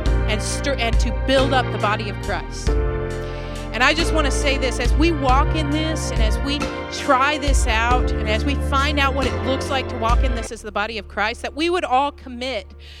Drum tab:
HH |xxxxxx|xxxxxx|xxxxxx|xxxxxx|
SD |---r--|---r--|---r--|---r--|
BD |o-o---|o----o|o-o--o|o----o|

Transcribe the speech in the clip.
and, stir, and to build up the body of Christ. And I just want to say this as we walk in this and as we try this out and as we find out what it looks like to walk in this as the body of Christ, that we would all commit